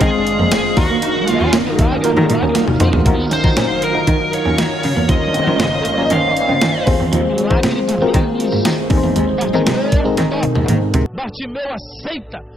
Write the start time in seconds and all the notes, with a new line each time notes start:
Already playing: D#3 G#3 C5 F5
0.00 D#3 G#3 C4 F4 G#4 D#5, kick, closed hi-hat
0.14 muted clean electric guitar stroke
0.27 closed hi-hat
0.39 F2 A#3
0.51 C4 G#4, snare, closed hi-hat, tambourine
0.76 D#2 D#3 F#3 A#3 D#4 F#4 A#4 F5, muted clean electric guitar stroke, kick, open hi-hat
0.91 A#3
1.02 D#4, closed hi-hat
1.16 muted clean electric guitar stroke
1.28 A#3 F4, closed hi-hat
1.41 D#2
1.53 A#3, snare, closed hi-hat, tambourine
1.79 D#2, muted clean electric guitar stroke, kick, closed hi-hat
1.92 C#4
2.04 A#3 D#4 F4 F#4 A#4, closed hi-hat
2.17 D#3, muted clean electric guitar stroke
2.29 A#2, closed hi-hat
2.42 D#2 C#4
2.55 A#3, snare, closed hi-hat
2.67 D#2, high tom
2.80 F2 A#3 D#4 F4 F#4 C5, muted clean electric guitar stroke, closed hi-hat, mid tom
2.93 E2 G#3, floor tom
3.05 D#2 D#3 F#3 D#4 F4 F#4 A#4 F5, kick, closed hi-hat
3.19 muted clean electric guitar stroke
3.31 C#4 C5, closed hi-hat
3.43 D#3 D#4 F4 F#4 A#4, kick
3.56 A#2 C#4, snare, closed hi-hat
3.82 A#4, muted clean electric guitar stroke, closed hi-hat
3.94 D#4 F4 F#4 A#4
4.07 D#3 D#4, kick, closed hi-hat
4.20 muted clean electric guitar stroke
4.33 C#5, closed hi-hat
4.45 D#2 C#4
4.58 D#3 D#4, snare, closed hi-hat
4.83 C#3, muted clean electric guitar stroke, open hi-hat
4.96 E2 A#3
5.08 D#2 D#3 A#3 C#4 F4 A#4 C5 D#5, kick, closed hi-hat
5.21 muted clean electric guitar stroke
5.34 C4, closed hi-hat
5.46 D#3 C#4 F4 A#4 C5
5.59 C#3 C4 D#5, snare, closed hi-hat
5.85 muted clean electric guitar stroke, closed hi-hat
5.98 C#4 F4 A#4 D5
6.05 D#5
6.10 D#3 C#4 F5, closed hi-hat
6.24 muted clean electric guitar stroke
6.37 closed hi-hat
6.49 C#3 C4
6.61 D#3 C#4, snare, closed hi-hat
6.86 D#2 D#3 G#3 C4 F4 G#4 C5, muted clean electric guitar stroke, kick, open hi-hat
6.99 E2 C4
7.12 D#2 F3, closed hi-hat
7.25 muted clean electric guitar stroke
7.38 G#3, closed hi-hat
7.50 D#3 C4 F4 G#4 C5, kick
7.63 C3 A#3, snare, closed hi-hat
7.89 muted clean electric guitar stroke, closed hi-hat
8.01 C4 F4 F#4 A#4
8.08 G#4
8.14 D#3 C4, kick, closed hi-hat
8.27 muted clean electric guitar stroke
8.40 closed hi-hat
8.52 G#2 A#3
8.65 D#3 C4, snare, closed hi-hat
8.90 D#2 D#3 C4 D#4 G#4 A#4, muted clean electric guitar stroke, kick, open hi-hat
8.97 C5
9.03 E2 A#3
9.16 D#2 G#3, closed hi-hat
9.29 muted clean electric guitar stroke
9.41 F#3, closed hi-hat
9.54 D#3 C4 D#4 G#4 A#4
9.66 C3 F#3, snare, closed hi-hat
9.92 muted clean electric guitar stroke, kick, closed hi-hat
10.04 G#3 C4 D#4 G#4 A#4
10.17 D#3 C4, snare, closed hi-hat
10.31 muted clean electric guitar stroke
10.43 closed hi-hat, high tom
10.55 D#2 G#3, high tom
10.68 D#3 A#3, closed hi-hat, mid tom
10.94 C3, muted clean electric guitar stroke, closed hi-hat, floor tom